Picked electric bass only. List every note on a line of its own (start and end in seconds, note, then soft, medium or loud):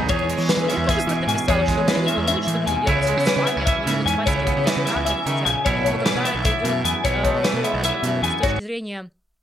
0.10 0.34 E2 medium
0.38 0.47 E3 medium
0.57 0.66 E3 medium
0.77 0.94 E2 medium
1.07 1.24 E3 medium
1.27 1.36 G#2 medium
1.48 1.73 E2 loud
1.78 1.86 E3 medium
1.97 2.06 E3 medium
2.17 2.34 E2 medium
2.47 2.64 E3 medium
2.67 2.75 D#2 medium
2.87 3.12 C#2 medium
3.17 3.25 C#3 medium
3.36 3.45 C#3 medium
3.57 3.73 C#2 medium
3.86 4.03 C#3 medium
4.06 4.14 E2 medium
4.27 4.52 C#2 loud
4.57 4.65 C#3 medium
4.77 4.85 C#3 medium
4.96 5.13 C#2 medium
5.26 5.43 C#3 medium
5.46 5.54 A#1 medium
5.66 5.91 B1 loud
5.96 6.04 B2 medium
6.15 6.24 B2 medium
6.35 6.51 B1 medium
6.64 6.81 B2 medium
6.84 6.93 E2 medium
7.05 7.29 B1 loud
7.34 7.42 B2 medium
7.54 7.62 B2 medium
7.74 7.91 B1 medium
8.03 8.20 B2 medium
8.22 8.31 E2 medium
8.43 8.59 G#1 medium